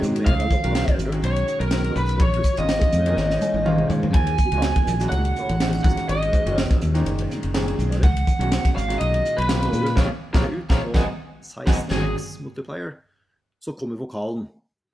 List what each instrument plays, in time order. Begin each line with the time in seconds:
Already playing: grand piano D#3 G#3 C#4 F#4 C#5
0.02 fingered electric bass G#2, hi-hat pedal
0.16 ride
0.26 fingered electric bass C#2, lead electric guitar F5, kick, ride
0.40 ride
0.51 kick, hi-hat pedal
0.64 fingered electric bass B1, grand piano D#3 G#3 C#4 F#4 A#4, ride
0.75 snare, ride
0.88 kick, ride
0.99 fingered electric bass G#1, hi-hat pedal
1.12 grand piano D#3 G#3 C#4 F#4 G#4, ride
1.22 fingered electric bass B1, lead electric guitar C#5, ride
1.36 ride
1.48 hi-hat pedal
1.60 fingered electric bass B1, lead electric guitar A#4, ride
1.71 grand piano D#3 G#3 C#4 F#4 A#4, snare, ride
1.84 ride
1.95 fingered electric bass B1, lead electric guitar B4, hi-hat pedal
2.09 ride
2.20 fingered electric bass A#1, lead electric guitar C#5, kick, ride
2.34 ride
2.44 kick, hi-hat pedal
2.57 fingered electric bass G#1, grand piano A#2 D#3 G#3 C#4 F4, lead electric guitar D#5, ride
2.69 snare, ride
2.81 muted fingered electric bass stroke, kick, snare, ride
2.92 fingered electric bass F2, hi-hat pedal
3.06 grand piano A#2 D#3 G#3 C#4 G#4, ride
3.17 fingered electric bass G#1, snare
3.30 snare
3.41 grand piano G#5, hi-hat pedal, high tom
3.54 fingered electric bass G#1, high tom
3.65 grand piano A#2 D#3 G#3 C#4 F4 F5, mid tom
3.78 mid tom
3.89 fingered electric bass G#2, grand piano C#5, floor tom, hi-hat pedal
4.03 floor tom
4.14 fingered electric bass D#2, lead electric guitar G#5, kick, ride
4.27 ride
4.38 kick, hi-hat pedal
4.52 fingered electric bass C#2, grand piano A#2 D#3 G#3 C#4 F#4, ride
4.62 snare, ride
4.76 muted fingered electric bass stroke, kick, ride
4.87 fingered electric bass A#1, snare, hi-hat pedal
4.99 grand piano A#2 D#3 G#3 C#4 F#4, snare, ride
5.09 fingered electric bass C#2, lead electric guitar F#5, ride
5.25 ride
5.36 hi-hat pedal
5.49 fingered electric bass A1, ride
5.60 grand piano A#2 D#3 G#3 C#4 D#4, snare, ride
5.73 ride
5.84 fingered electric bass G#1, grand piano A#2 D#3 G#3 C#4 F#4, lead electric guitar F#5, kick, hi-hat pedal
5.97 snare, ride
6.09 fingered electric bass G#1, lead electric guitar D#5, ride
6.22 ride
6.33 kick, hi-hat pedal
6.46 fingered electric bass F#1, grand piano A#2 D#3 G#3 C#4 F#4, ride
6.58 snare, ride
6.71 kick, snare, ride
6.81 fingered electric bass D#2, hi-hat pedal
6.94 grand piano A#2 D#3 G#3 C#4 D#4, snare, ride
7.05 fingered electric bass F#1, ride
7.19 ride
7.31 snare, hi-hat pedal
7.43 fingered electric bass F#1, ride
7.54 grand piano A#2 D#3 G#3 C#4 G#4, snare, ride
7.68 ride
7.79 fingered electric bass B1, hi-hat pedal
7.92 snare, ride
8.03 fingered electric bass C#2, lead electric guitar F#5, kick, ride
8.17 ride
8.27 kick, hi-hat pedal
8.39 fingered electric bass B1, grand piano A#2 D#3 G#3 C#4 F#4, ride
8.52 snare, ride
8.65 muted fingered electric bass stroke, kick, snare, ride
8.76 fingered electric bass G#1, lead electric guitar F5, snare, hi-hat pedal
8.88 grand piano A#2 D#3 G#3 C#4 F#4, snare, ride
8.99 fingered electric bass B1, lead electric guitar D#5, ride
9.14 ride
9.25 hi-hat pedal
9.37 fingered electric bass B1, lead electric guitar B4, ride
9.48 grand piano A#2 D#3 G#3 C#4 F4, snare, ride
9.63 ride
9.73 fingered electric bass A#2, hi-hat pedal
9.86 snare, ride
9.95 fingered electric bass A#1, grand piano F3 G#3 A#3, lead electric guitar A#4 C#5 F5, kick, snare
10.34 fingered electric bass A#1, grand piano F3 G#3 A#3, lead electric guitar A#4 C#5 F5, kick, snare
10.69 fingered electric bass A#1, grand piano F3 G#3 A#3, lead electric guitar A#4 C#5 F5, kick, snare
10.94 fingered electric bass G#1, grand piano F#3 G#3 B3, lead electric guitar D#5 F#5 G#5, kick, snare
11.65 fingered electric bass G#1, grand piano F#3 G#3 B3, lead electric guitar D#5 F#5 G#5, kick, snare
11.91 fingered electric bass G#1, grand piano A#2 D#3 G#3 C#4 F#4, lead electric guitar G#4, snare, floor tom, crash